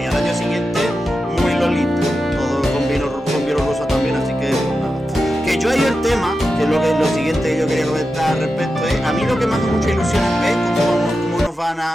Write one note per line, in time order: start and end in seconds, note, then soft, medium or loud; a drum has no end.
0.00 0.10 C3 medium
0.00 0.11 G3 medium
0.00 0.11 C4 medium
0.00 0.10 E4 medium
0.00 0.11 E4 medium
0.00 0.12 G4 medium
0.10 1.34 A#1 medium
0.10 0.42 A#2 medium
0.10 1.69 A#2 medium
0.10 0.43 D3 medium
0.10 0.42 F3 medium
0.10 0.42 A#3 loud
0.10 0.41 D4 medium
0.10 0.40 A#4 loud
0.10 kick loud
0.10 crash loud
0.28 snare soft
0.41 0.73 F3 soft
0.41 0.74 A#3 medium
0.41 1.68 A#3 medium
0.41 0.74 D4 medium
0.41 0.74 A#4 medium
0.74 1.37 F3 medium
0.74 1.38 A#3 medium
0.74 1.36 D4 medium
0.74 1.38 D4 medium
0.74 0.92 A#4 loud
0.74 1.39 A#4 medium
0.74 snare loud
0.74 closed hi-hat medium
0.91 1.05 G4 medium
1.06 2.64 F4 medium
1.06 1.26 A#4 medium
1.06 kick medium
1.24 1.37 G4 medium
1.37 2.60 F2 medium
1.37 2.01 A#2 medium
1.37 2.01 D3 medium
1.37 2.01 F3 medium
1.37 2.01 A#3 medium
1.37 2.63 D4 medium
1.37 2.02 D4 medium
1.37 1.68 F4 loud
1.37 2.02 A#4 medium
1.37 kick loud
1.37 closed hi-hat medium
1.69 2.31 A#3 medium
1.69 2.92 D4 loud
2.01 2.64 D3 medium
2.01 2.64 F3 medium
2.01 2.65 A#3 medium
2.01 2.65 D4 medium
2.01 2.65 A#4 medium
2.01 snare loud
2.01 closed hi-hat medium
2.32 2.64 A#3 medium
2.32 kick medium
2.64 2.92 C2 loud
2.64 4.21 C3 medium
2.64 2.95 C3 medium
2.64 2.95 G3 medium
2.64 2.96 C4 medium
2.64 2.96 E4 loud
2.64 2.94 G4 loud
2.64 2.79 D5 medium
2.64 kick loud
2.64 closed hi-hat medium
2.77 2.80 B4 medium
2.77 snare soft
2.81 4.02 C5 medium
2.95 4.20 G3 medium
2.95 3.26 C4 medium
2.95 3.27 E4 medium
2.95 3.27 G4 medium
2.95 kick medium
3.26 3.58 G3 medium
3.26 3.87 C4 medium
3.26 3.58 C4 medium
3.26 3.58 E4 medium
3.26 3.57 G4 medium
3.26 snare loud
3.26 closed hi-hat medium
3.57 3.89 C4 soft
3.57 5.14 E4 medium
3.57 3.90 E4 soft
3.57 3.89 G4 soft
3.57 kick medium
3.57 snare soft
3.89 4.48 C2 loud
3.89 4.52 C3 medium
3.89 4.51 G3 loud
3.89 5.14 C4 medium
3.89 4.52 C4 loud
3.89 4.52 E4 loud
3.89 4.54 G4 loud
3.89 kick loud
3.89 closed hi-hat medium
4.08 4.21 A4 medium
4.20 4.83 G3 medium
4.20 4.52 C5 medium
4.51 4.80 C2 loud
4.51 5.14 E3 medium
4.51 5.15 G3 medium
4.51 5.15 C4 medium
4.51 5.16 E4 medium
4.51 5.16 G4 medium
4.51 4.68 A4 medium
4.51 snare loud
4.51 closed hi-hat medium
4.70 5.15 G4 medium
4.83 5.12 C2 medium
4.83 5.45 G3 medium
5.12 6.36 D#2 loud
5.12 6.71 D#3 medium
5.12 5.46 D#3 loud
5.12 5.46 G3 medium
5.12 5.47 A#3 medium
5.12 5.46 D#4 loud
5.12 5.16 F#4 medium
5.12 5.45 G4 medium
5.12 kick loud
5.12 closed hi-hat medium
5.17 5.62 G4 loud
5.32 snare soft
5.45 6.69 A#3 medium
5.45 5.76 A#3 medium
5.45 5.77 D#4 medium
5.45 5.77 G4 medium
5.76 6.39 G3 medium
5.76 6.39 A#3 medium
5.76 6.39 D#4 medium
5.76 6.40 G4 medium
5.76 5.95 A#4 loud
5.76 snare loud
5.76 closed hi-hat medium
5.94 6.08 G4 medium
6.08 7.33 G4 medium
6.08 6.24 A#4 medium
6.08 kick medium
6.08 snare soft
6.25 6.45 G4 loud
6.39 7.30 A#1 medium
6.39 7.02 D#3 medium
6.39 7.00 G3 medium
6.39 7.01 A#3 medium
6.39 7.34 D#4 medium
6.39 7.02 D#4 medium
6.39 7.03 G4 medium
6.39 kick loud
6.39 closed hi-hat medium
6.43 6.72 F4 medium
6.71 7.34 A#3 medium
6.71 7.33 D#4 loud
7.01 7.34 D#3 medium
7.01 7.33 G3 soft
7.01 7.33 A#3 medium
7.01 7.33 D#4 medium
7.01 7.31 G4 medium
7.01 snare loud
7.01 closed hi-hat medium
7.32 8.55 C2 loud
7.32 7.64 C3 medium
7.32 7.96 C3 medium
7.32 7.96 G3 medium
7.32 7.96 C4 medium
7.32 7.95 E4 medium
7.32 7.93 G4 medium
7.32 kick loud
7.66 9.21 C3 medium
7.66 snare medium
7.82 snare medium
7.94 9.20 G3 medium
7.94 8.26 C4 medium
7.94 8.27 E4 medium
7.94 8.27 G4 medium
8.13 snare medium
8.26 8.58 G3 medium
8.26 8.59 C4 medium
8.26 8.88 C4 medium
8.26 8.58 E4 medium
8.26 8.57 G4 medium
8.26 high tom medium
8.58 8.88 C4 soft
8.58 8.89 E4 soft
8.58 8.90 G4 soft
8.58 10.14 G4 medium
8.58 high tom medium
8.75 8.90 D5 loud
8.75 mid tom medium
8.89 9.49 C2 loud
8.89 9.52 C3 medium
8.89 9.50 G3 medium
8.89 10.14 C4 medium
8.89 9.51 C4 loud
8.89 9.51 E4 loud
8.89 9.52 G4 medium
8.89 kick loud
9.06 9.23 D5 medium
9.06 mid tom medium
9.21 9.82 G3 medium
9.21 9.38 C5 medium
9.21 mid tom medium
9.37 9.51 A4 medium
9.51 9.66 C2 medium
9.51 10.15 E3 medium
9.51 9.83 G3 medium
9.51 9.83 C4 medium
9.51 9.82 E4 medium
9.51 10.00 G4 medium
9.51 9.81 G4 medium
9.51 mid tom medium
9.68 9.82 D2 medium
9.68 floor tom medium
9.82 9.97 C2 medium
9.82 10.14 G3 medium
9.82 10.14 C4 soft
9.82 10.14 E4 soft
9.82 10.14 G4 medium
9.82 floor tom loud
9.99 10.13 A#1 medium
9.99 11.07 F4 loud
9.99 floor tom medium
10.13 11.35 A#1 loud
10.13 10.45 A#2 loud
10.13 10.45 D3 medium
10.13 10.45 F3 medium
10.13 10.44 A#3 medium
10.13 10.43 D4 medium
10.13 10.42 A#4 loud
10.13 kick loud
10.13 crash loud
10.43 10.75 F3 soft
10.43 10.76 A#3 medium
10.43 10.75 D4 medium
10.43 10.76 A#4 medium
10.47 ride medium
10.75 11.07 A#2 medium
10.75 11.07 D3 medium
10.75 11.07 F3 medium
10.75 11.07 A#3 medium
10.75 11.05 D4 loud
10.75 11.05 A#4 loud
10.75 snare loud
10.75 ride loud
11.06 11.35 F3 soft
11.06 11.36 A#3 soft
11.06 11.38 D4 medium
11.06 11.37 D4 soft
11.06 11.38 A#4 soft
11.06 ride medium
11.37 11.47 A#1 loud
11.37 11.47 F3 medium
11.37 11.47 A#3 medium
11.37 11.47 D4 medium
11.37 11.47 D4 loud
11.37 11.47 A#4 medium
11.37 kick loud
11.37 ride loud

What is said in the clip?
Y al año siguiente, muy lolita. Todo con, con Bielorrusia también, así que pues nada. Que yo ahí el tema, que es lo, que, lo siguiente que yo quería comentar al respecto es, a mí lo que me hace mucha ilusión es ver cómo, vamos, cómo nos van a...